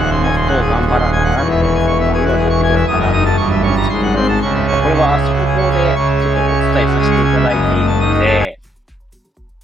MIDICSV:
0, 0, Header, 1, 2, 480
1, 0, Start_track
1, 0, Key_signature, 4, "minor"
1, 0, Tempo, 502513
1, 1302, Time_signature, 3, 2, 24, 8
1, 3228, Tempo, 513259
1, 7970, End_track
2, 0, Start_track
2, 0, Title_t, "Pipe organ"
2, 0, Program_c, 0, 19
2, 0, Note_on_c, 0, 27, 97
2, 0, Note_on_c, 0, 39, 97
2, 101, Note_on_c, 0, 84, 69
2, 211, Note_off_c, 0, 84, 0
2, 224, Note_on_c, 0, 80, 78
2, 333, Note_off_c, 0, 80, 0
2, 344, Note_on_c, 0, 84, 71
2, 453, Note_off_c, 0, 84, 0
2, 456, Note_on_c, 0, 78, 73
2, 568, Note_off_c, 0, 78, 0
2, 582, Note_on_c, 0, 68, 77
2, 691, Note_off_c, 0, 68, 0
2, 705, Note_on_c, 0, 66, 69
2, 807, Note_off_c, 0, 66, 0
2, 831, Note_on_c, 0, 68, 68
2, 935, Note_off_c, 0, 68, 0
2, 941, Note_on_c, 0, 84, 75
2, 1049, Note_off_c, 0, 84, 0
2, 1073, Note_on_c, 0, 80, 78
2, 1175, Note_off_c, 0, 80, 0
2, 1186, Note_on_c, 0, 78, 74
2, 1260, Note_off_c, 0, 27, 0
2, 1262, Note_off_c, 0, 39, 0
2, 1286, Note_off_c, 0, 78, 0
2, 1307, Note_on_c, 0, 85, 106
2, 1308, Note_on_c, 0, 28, 95
2, 1308, Note_on_c, 0, 40, 87
2, 1411, Note_off_c, 0, 85, 0
2, 1429, Note_on_c, 0, 76, 66
2, 1532, Note_off_c, 0, 76, 0
2, 1552, Note_on_c, 0, 85, 63
2, 1653, Note_off_c, 0, 85, 0
2, 1666, Note_on_c, 0, 80, 66
2, 1770, Note_off_c, 0, 80, 0
2, 1782, Note_on_c, 0, 85, 75
2, 1888, Note_off_c, 0, 85, 0
2, 1912, Note_on_c, 0, 76, 65
2, 2015, Note_off_c, 0, 76, 0
2, 2039, Note_on_c, 0, 68, 67
2, 2139, Note_off_c, 0, 68, 0
2, 2146, Note_on_c, 0, 66, 62
2, 2247, Note_off_c, 0, 66, 0
2, 2263, Note_on_c, 0, 68, 61
2, 2370, Note_off_c, 0, 68, 0
2, 2384, Note_on_c, 0, 85, 73
2, 2491, Note_off_c, 0, 85, 0
2, 2513, Note_on_c, 0, 80, 76
2, 2616, Note_off_c, 0, 80, 0
2, 2626, Note_on_c, 0, 76, 75
2, 2709, Note_off_c, 0, 28, 0
2, 2709, Note_off_c, 0, 40, 0
2, 2727, Note_off_c, 0, 76, 0
2, 2743, Note_on_c, 0, 30, 83
2, 2743, Note_on_c, 0, 87, 101
2, 2744, Note_on_c, 0, 42, 87
2, 2851, Note_off_c, 0, 87, 0
2, 2865, Note_on_c, 0, 75, 63
2, 2973, Note_off_c, 0, 75, 0
2, 2978, Note_on_c, 0, 63, 53
2, 2981, Note_on_c, 0, 87, 65
2, 3089, Note_off_c, 0, 63, 0
2, 3091, Note_off_c, 0, 87, 0
2, 3107, Note_on_c, 0, 81, 66
2, 3209, Note_off_c, 0, 81, 0
2, 3212, Note_off_c, 0, 30, 0
2, 3212, Note_off_c, 0, 42, 0
2, 3220, Note_on_c, 0, 85, 82
2, 3224, Note_on_c, 0, 31, 78
2, 3225, Note_on_c, 0, 43, 74
2, 3329, Note_off_c, 0, 85, 0
2, 3345, Note_on_c, 0, 76, 60
2, 3451, Note_off_c, 0, 76, 0
2, 3464, Note_on_c, 0, 61, 56
2, 3467, Note_on_c, 0, 85, 66
2, 3570, Note_off_c, 0, 61, 0
2, 3572, Note_off_c, 0, 85, 0
2, 3589, Note_on_c, 0, 82, 63
2, 3687, Note_off_c, 0, 31, 0
2, 3688, Note_off_c, 0, 43, 0
2, 3688, Note_off_c, 0, 82, 0
2, 3708, Note_on_c, 0, 32, 74
2, 3709, Note_on_c, 0, 84, 76
2, 3711, Note_on_c, 0, 44, 66
2, 3814, Note_off_c, 0, 84, 0
2, 3833, Note_on_c, 0, 78, 66
2, 3937, Note_off_c, 0, 78, 0
2, 3954, Note_on_c, 0, 60, 59
2, 3957, Note_on_c, 0, 84, 64
2, 4058, Note_off_c, 0, 60, 0
2, 4060, Note_off_c, 0, 84, 0
2, 4069, Note_on_c, 0, 81, 67
2, 4172, Note_off_c, 0, 81, 0
2, 4177, Note_off_c, 0, 32, 0
2, 4178, Note_off_c, 0, 44, 0
2, 4198, Note_on_c, 0, 37, 71
2, 4199, Note_on_c, 0, 49, 77
2, 4200, Note_on_c, 0, 85, 87
2, 4305, Note_off_c, 0, 85, 0
2, 4315, Note_on_c, 0, 76, 52
2, 4423, Note_off_c, 0, 76, 0
2, 4438, Note_on_c, 0, 85, 62
2, 4440, Note_on_c, 0, 61, 50
2, 4546, Note_off_c, 0, 85, 0
2, 4547, Note_off_c, 0, 61, 0
2, 4563, Note_on_c, 0, 80, 61
2, 4670, Note_off_c, 0, 80, 0
2, 4688, Note_on_c, 0, 85, 63
2, 4793, Note_off_c, 0, 85, 0
2, 4808, Note_on_c, 0, 76, 55
2, 4913, Note_off_c, 0, 76, 0
2, 4932, Note_on_c, 0, 68, 58
2, 5036, Note_off_c, 0, 68, 0
2, 5056, Note_on_c, 0, 66, 59
2, 5153, Note_off_c, 0, 66, 0
2, 5175, Note_on_c, 0, 68, 52
2, 5279, Note_off_c, 0, 68, 0
2, 5284, Note_on_c, 0, 85, 56
2, 5393, Note_off_c, 0, 85, 0
2, 5409, Note_on_c, 0, 80, 63
2, 5516, Note_off_c, 0, 80, 0
2, 5524, Note_on_c, 0, 76, 63
2, 5615, Note_off_c, 0, 37, 0
2, 5615, Note_off_c, 0, 49, 0
2, 5628, Note_off_c, 0, 76, 0
2, 5639, Note_on_c, 0, 85, 91
2, 5642, Note_on_c, 0, 37, 75
2, 5643, Note_on_c, 0, 49, 83
2, 5749, Note_off_c, 0, 85, 0
2, 5756, Note_on_c, 0, 76, 55
2, 5868, Note_off_c, 0, 76, 0
2, 5873, Note_on_c, 0, 85, 55
2, 5985, Note_off_c, 0, 85, 0
2, 5997, Note_on_c, 0, 80, 60
2, 6108, Note_off_c, 0, 80, 0
2, 6121, Note_on_c, 0, 85, 63
2, 6230, Note_off_c, 0, 85, 0
2, 6234, Note_on_c, 0, 76, 57
2, 6345, Note_off_c, 0, 76, 0
2, 6359, Note_on_c, 0, 68, 61
2, 6467, Note_off_c, 0, 68, 0
2, 6478, Note_on_c, 0, 66, 61
2, 6581, Note_off_c, 0, 66, 0
2, 6596, Note_on_c, 0, 56, 56
2, 6600, Note_on_c, 0, 68, 59
2, 6706, Note_off_c, 0, 68, 0
2, 6715, Note_on_c, 0, 85, 61
2, 6810, Note_off_c, 0, 56, 0
2, 6823, Note_off_c, 0, 85, 0
2, 6835, Note_on_c, 0, 80, 70
2, 6943, Note_off_c, 0, 80, 0
2, 6946, Note_on_c, 0, 76, 67
2, 7037, Note_off_c, 0, 37, 0
2, 7037, Note_off_c, 0, 49, 0
2, 7052, Note_off_c, 0, 76, 0
2, 7069, Note_on_c, 0, 30, 82
2, 7072, Note_on_c, 0, 42, 74
2, 7072, Note_on_c, 0, 87, 89
2, 7180, Note_off_c, 0, 87, 0
2, 7191, Note_on_c, 0, 75, 54
2, 7299, Note_off_c, 0, 75, 0
2, 7306, Note_on_c, 0, 87, 57
2, 7415, Note_off_c, 0, 87, 0
2, 7424, Note_on_c, 0, 81, 59
2, 7534, Note_off_c, 0, 81, 0
2, 7548, Note_on_c, 0, 63, 55
2, 7549, Note_on_c, 0, 87, 66
2, 7656, Note_off_c, 0, 87, 0
2, 7669, Note_on_c, 0, 75, 60
2, 7762, Note_off_c, 0, 63, 0
2, 7776, Note_off_c, 0, 75, 0
2, 7795, Note_on_c, 0, 69, 60
2, 7898, Note_off_c, 0, 69, 0
2, 7914, Note_on_c, 0, 68, 63
2, 7970, Note_off_c, 0, 30, 0
2, 7970, Note_off_c, 0, 42, 0
2, 7970, Note_off_c, 0, 68, 0
2, 7970, End_track
0, 0, End_of_file